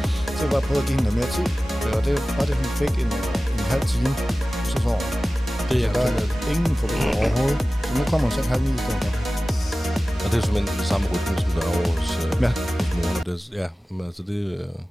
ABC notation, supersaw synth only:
X:1
M:4/4
L:1/16
Q:1/4=127
K:Ebm
V:1 name="Supersaw synth"
[F,A,DAd]2 [F,A,DAe] [F,A,DAe]2 [F,A,DAd] [F,A,DAd]2 [F,A,DAc]2 [F,A,DAd] [F,A,DAe] [F,A,DAd]2 [F,A,DAd] [F,A,DAe] | [F,B,DBd]2 [F,B,DBe] [F,B,DBe]2 [F,B,DBd] [F,B,DBd]2 [F,B,DBd]2 [F,B,DBd] [F,B,DBe] [F,B,DBd]2 [F,B,DBd] [F,B,DBe] | [F,B,DBd]2 [F,B,DBe] [F,B,DBe]2 [F,B,DBd] [F,B,DBd]2 [F,B,DBd]2 [F,B,DBd] [F,B,DBe] D2 [F,B,DBd] [F,B,DBe] | [A,CEce]2 [A,CEcf] [A,CEcf]2 [A,CEce] [A,CEce]2 [A,CEcd]2 [A,CEce] [A,CEcf] [A,CEce]2 [A,CEce] [A,CEcf] |
[A,CEce]2 [A,CEcf] [A,CEcf]2 [A,CEce] [A,CEce]2 [A,CEcd]2 [A,CEcg] [A,CEcg] [A,CEcd] [A,CEcf] [A,CEcg]2 | [G,B,EBe]2 [G,B,EBf] [G,B,EBf]2 [G,B,EBe] [G,B,EBe]2 [G,B,EBd]2 [G,B,EBe] [G,B,EBf] [G,B,EBe]2 [G,B,EBe] [G,B,EBf] | [G,B,EBe]2 [G,B,EBf] [G,B,EBf]2 [G,B,EBe] [G,B,EBe]2 [G,B,EBd]2 [G,B,EBe] [G,B,EBf] [G,B,EBe]2 [G,B,EBe] [G,B,EBf] |]